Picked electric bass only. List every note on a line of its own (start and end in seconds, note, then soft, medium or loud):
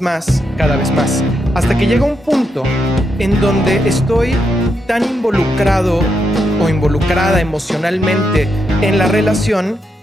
0.28 0.60 C1 medium
0.62 1.26 C1 medium
1.29 1.61 C1 medium
1.63 1.95 A#1 medium
2.65 2.96 C2 medium
2.98 3.29 C1 medium
3.31 3.95 C1 loud
3.99 4.31 C1 medium
4.33 4.64 A#1 medium
5.34 5.65 C2 medium
5.67 5.98 G#1 medium
6.01 6.64 G#1 medium
6.69 7.00 G#1 medium
7.02 7.33 F2 medium
8.02 8.33 G#2 medium
8.36 8.67 G#1 medium
8.69 9.32 G#1 medium
9.36 9.49 G#1 medium